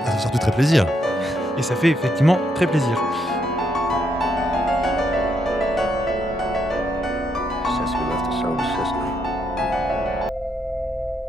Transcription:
upright piano
Already playing: F#2 A3 C#4 F#4 C#5 E5 F#5 A5
0.06 C#2 E5 G#5
0.38 A3 C#4 F#4 C#5 F#5
0.72 A3 C#4 F#4 C#5 E5
0.87 A4 C#5
1.03 F#2 B4 D5
1.36 G#3 B3 G#4 A4 C#5
1.69 G#3 B3 G#4 B4
2.02 F#2 B4 D5
2.34 G#3 B3 G#4 A4 C#5
2.66 G#3 B3 G#4 B4 D5
2.81 G#5 B5
2.97 F2 G#5 C#6
3.27 G#3 B3 G#4 F5 G#5
3.43 G#5 B5
3.58 G#3 B3 G#4 F#5 A5
3.75 A5 C#6
3.90 F2 G#5 B5
4.21 G#3 B3 G#4 F#5 A5
4.37 D5 F#5
4.53 G#3 B3 G#4 F5 G#5
4.67 C#5 F5
4.83 F#2 C#5 F#5
4.98 B4 D5
5.13 F#3 A3 A4 C#5 E5
5.46 F#3 A3 A4 B4 D5
5.61 C#5 E5
5.77 C#2 C#5 F#5
6.07 F#3 A3 A4 C#5 E5
6.39 F#3 A3 A4 C#5 F#5
6.55 C#5 E5
6.70 F#2 B4 D5
7.03 F#3 B3 F#4 D5 F#5
7.35 F#3 B3 F#4 B5 D6
7.50 G#5 B5
7.65 B2 A5 C#6
7.95 F#3 B3 F#4 F#5 A5
8.11 F#5 B5
8.30 F#3 B3 F#4
8.59 F#2 F#5 A5
8.74 G#5 B5
8.94 F#3 A3 F#4
9.24 F#3 A3 F#4 F#5 A5
9.57 C#2 E5 G#5
9.72 D5 F#5
9.89 F#3 A3 F#4 C#5 E5
10.06 D5 F#5
10.21 F#3 A3 F#4 F#5 A5

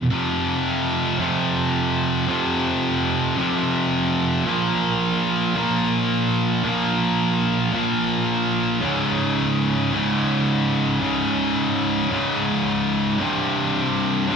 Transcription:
distorted electric guitar
0.00 B2
0.10 F2 C3 F3
1.19 F2 C3 F3
2.27 F2 C3 F3
3.36 F2 C3 F3
4.45 A#2 F3 A#3
5.55 A#2 F3 A#3
6.64 A#2 F3 A#3
7.73 A#2 F3 A#3
8.81 C#2 G#2 C#3
9.91 C#2 G#2 C#3
11.00 C#2 G#2 C#3
12.10 C#2 G#2 C#3
13.19 C2 G2 C3
14.28 C2 G2 C3

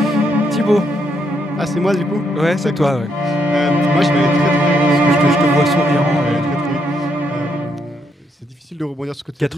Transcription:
cello
Already playing: D3 F3 A3 D4
0.97 G3
3.11 D3 F3 D4 F4

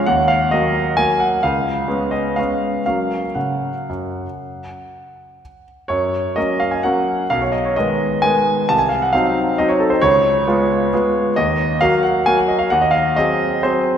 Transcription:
grand piano
0.06 D#2 F#5
0.28 F5
0.51 F#3 A#3 D#5
0.97 F#3 A#3 G#5
1.20 F#5
1.43 C#2 F5
1.88 G#3 B3 C#4
2.11 D#5
2.36 G#3 B3 C#4 F5
2.86 F#3 A#3 C#4 F5
3.35 C#3 F#5
3.89 F#2
5.88 F#2 C#5
6.36 F#3 A#3 C#4 D#5
6.60 F5
6.71 G#5
6.83 F#3 A#3 C#4 F#5
7.30 B1 F5
7.41 C#5
7.52 D#5
7.65 C#5
7.76 D#3 G#3 B3 D#5
8.22 D#3 G#3 B3 G#5
8.69 C2 A5
8.79 G#5
8.89 F5
9.02 F#5
9.13 F#3 C4 D#4 F5
9.58 F#3 C4 D#4 D#5
9.69 C#5
9.80 A4
9.90 C5
10.01 C#2 C#5
10.47 G#3 B3 F4
10.93 G#3 B3 F4
11.36 D#2 D#5
11.81 F#3 A#3 F#4 F5
12.03 F#5
12.26 F#3 A#3 F#4 G#5
12.38 F#5
12.48 D#5
12.59 F5
12.70 D#2 F#5
12.82 D#5
12.91 F5
13.16 F#3 C4 G#4 D#5
13.63 F#3 C4 G#4 C5

